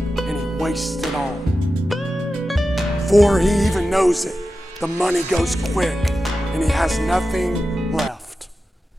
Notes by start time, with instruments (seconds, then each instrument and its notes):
Already playing: 808-style bass A1, tine electric piano E3 A3 B3 C#4 G4 G#4, clean electric guitar A3 C#4 G#4 B4
0.16 clean electric guitar G#4 B4, closed hi-hat
0.38 closed hi-hat
0.59 clean electric guitar C#4, closed hi-hat
1.03 clean electric guitar G#4, clap, closed hi-hat
1.25 closed hi-hat
1.45 808-style bass F#2, clean electric guitar B2, tine electric piano E3 A3 B3 C#4, kick, closed hi-hat
1.49 tine electric piano F#4
1.61 closed hi-hat
1.76 closed hi-hat
1.90 808-style bass B2, clean electric guitar B2 C#5, closed hi-hat
2.05 closed hi-hat
2.19 closed hi-hat
2.34 clean electric guitar C#4 B4, closed hi-hat
2.50 clean electric guitar C#5
2.55 808-style bass B1, clean electric guitar D5, kick, closed hi-hat
2.75 tine electric piano C#3 E3 A3 B3 E4, clean electric guitar A3, clap, closed hi-hat
2.99 closed hi-hat
3.19 808-style bass B1, tine electric piano E3 A3 B3 C#4 F#4, clean electric guitar E4 A4, kick, closed hi-hat
3.42 closed hi-hat
3.64 kick, crash, reverse cymbal
5.36 808-style bass A1, tine electric piano E3 A3 B3 C4, clean electric guitar A3 B3 B4, kick, crash
5.40 tine electric piano G#4
5.46 tine electric piano C#4
5.59 clean electric guitar C#4, closed hi-hat
5.81 clean electric guitar C#4 B4, closed hi-hat
6.03 808-style bass A1, clean electric guitar G#4, kick, closed hi-hat
6.25 clean electric guitar C#4, clap, closed hi-hat
6.46 clean electric guitar B4, closed hi-hat
6.68 808-style bass A1, clean electric guitar C#4, kick, closed hi-hat
6.90 clean electric guitar A3 B4, closed hi-hat
7.12 clean electric guitar A3 B4, closed hi-hat
7.33 clean electric guitar C#4, closed hi-hat
7.53 tine electric piano E3 A3 B3 C#4, clean electric guitar B4, closed hi-hat
7.57 tine electric piano G#4
7.77 clean electric guitar G#4
7.99 clean electric guitar C#4, clap, closed hi-hat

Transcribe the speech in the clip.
and he wastes it all. For he even knows it, the money goes quick, and he has nothing left.